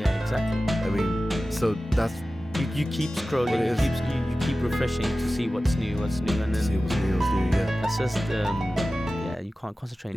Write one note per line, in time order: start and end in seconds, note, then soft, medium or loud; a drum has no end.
0.00 0.37 A3 medium
0.05 1.59 A1 medium
0.05 1.30 A2 medium
0.05 1.00 C#4 medium
0.05 3.74 A4 medium
0.05 3.75 C#5 medium
0.05 0.20 E5 loud
0.05 0.32 F#5 medium
0.05 kick loud
0.05 ride medium
0.20 0.36 C5 medium
0.32 3.76 E5 medium
0.37 1.89 A3 medium
0.37 0.52 E5 medium
0.52 0.67 C5 medium
0.68 2.54 E3 medium
0.68 0.83 E5 medium
0.68 snare medium
0.68 ride medium
0.83 0.98 C5 medium
0.98 1.61 C#4 medium
0.98 2.19 A4 loud
1.30 1.92 E2 medium
1.30 3.81 E4 medium
1.30 snare medium
1.30 ride medium
1.62 1.89 C#4 medium
1.92 3.46 E2 medium
1.92 3.79 A2 medium
1.92 2.85 C#4 medium
1.92 kick loud
1.92 ride medium
2.54 3.79 E3 medium
2.54 snare medium
2.54 ride medium
2.86 3.01 B3 medium
3.01 3.79 C#4 soft
3.16 3.47 G#2 medium
3.16 snare medium
3.16 ride medium
3.47 3.78 F#2 medium
3.47 3.77 F#5 medium
3.47 ride medium
3.78 5.33 E1 medium
3.78 5.64 E2 medium
3.78 4.40 E3 medium
3.78 4.10 G#3 medium
3.78 4.72 B3 medium
3.78 7.48 G#4 medium
3.78 5.63 G#4 medium
3.78 4.04 C#5 medium
3.78 4.39 E5 medium
3.78 7.49 E5 medium
3.78 kick loud
3.78 ride medium
4.04 7.49 B4 medium
4.10 5.62 G#3 medium
4.40 6.28 E3 medium
4.40 4.71 B4 medium
4.40 snare medium
4.40 ride medium
4.72 5.02 B3 medium
4.72 6.55 G#4 loud
5.02 5.61 B2 medium
5.02 5.34 B3 medium
5.02 snare medium
5.02 ride medium
5.35 5.65 B3 medium
5.65 6.17 B1 medium
5.65 7.52 E2 medium
5.65 6.58 B3 medium
5.65 kick loud
5.65 ride medium
5.97 7.49 G#3 medium
6.28 6.81 C#2 medium
6.28 8.14 E3 medium
6.28 snare medium
6.28 ride medium
6.59 7.20 B3 medium
6.90 7.43 B1 medium
6.90 7.48 B2 medium
6.90 7.49 G#4 medium
6.90 snare medium
6.90 ride medium
7.20 7.53 B3 medium
7.20 7.36 B5 loud
7.20 ride medium
7.37 7.52 F#5 medium
7.52 9.07 A1 medium
7.52 8.77 A2 medium
7.52 8.46 C#4 medium
7.52 7.72 G#4 medium
7.52 9.35 C#5 medium
7.52 7.68 E5 medium
7.52 9.35 E5 medium
7.52 kick loud
7.52 ride medium
7.67 7.83 C#5 medium
7.72 9.35 A4 medium
7.83 9.35 A3 medium
7.83 7.99 B5 medium
7.98 8.13 F#5 medium
8.13 9.35 E3 medium
8.13 8.29 E5 medium
8.13 snare medium
8.13 ride medium
8.30 8.45 C#5 medium
8.45 9.09 C#4 medium
8.45 8.60 B5 medium
8.61 8.76 F#5 medium
8.76 9.35 E2 medium
8.76 9.35 E4 medium
8.76 8.92 E5 loud
8.76 snare medium
8.76 ride medium
8.92 9.07 C#5 medium
9.07 9.35 C#4 medium
9.07 9.35 A4 medium